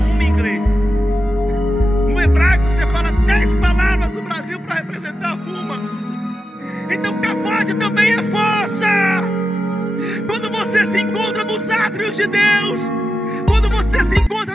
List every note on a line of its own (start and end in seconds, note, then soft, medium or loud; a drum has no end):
0.00 0.21 G#1 loud
0.00 0.63 G#3 medium
0.00 0.63 A#3 medium
0.00 0.64 D#4 medium
0.00 0.64 G#4 medium
0.00 2.45 F5 medium
0.00 4.28 F5 medium
0.00 0.64 B5 medium
0.00 downlifter medium
0.20 0.41 D#2 medium
0.65 1.76 F#1 loud
0.65 2.47 F#3 medium
0.65 2.47 C#4 medium
0.65 2.47 F#4 medium
0.65 2.47 G#4 medium
0.65 2.47 A#5 medium
1.80 2.24 F#1 loud
2.26 2.48 C#2 loud
2.48 3.15 G#1 loud
2.48 4.30 G#3 medium
2.48 4.30 A#3 medium
2.48 4.30 D#4 medium
2.48 4.30 F4 medium
2.48 4.30 G#4 medium
2.48 4.30 B5 medium
3.17 3.61 G#1 loud
3.63 4.07 G#1 loud
4.31 6.13 C#5 medium
4.31 6.13 F#5 medium
4.31 6.13 D#6 medium
4.31 swell medium
6.15 7.96 G#3 medium
6.15 7.96 D#4 medium
6.15 11.61 A#4 medium
6.15 7.96 B4 medium
7.98 9.79 F#3 medium
7.98 9.79 C#4 medium
7.98 9.79 G#4 medium
9.81 11.63 G#3 medium
9.81 11.63 D#4 medium
9.81 11.63 B4 loud
11.64 13.46 D#3 medium
11.64 13.46 A#3 medium
11.64 13.46 C#4 medium
11.64 13.46 F#4 medium
13.48 14.14 G#1 loud
13.48 14.27 G#3 medium
13.48 14.27 B3 medium
13.48 14.27 D#4 medium
13.48 14.27 B4 medium
13.48 14.27 A#5 medium
13.48 14.16 A#5 loud
13.48 14.27 F6 medium
13.48 kick loud
13.48 closed hi-hat medium
13.71 14.27 A#4 medium
13.71 closed hi-hat medium
13.93 14.27 F4 medium
13.93 closed hi-hat medium
14.16 14.27 G#1 loud
14.16 14.27 A#5 loud
14.16 kick loud
14.16 cross-stick loud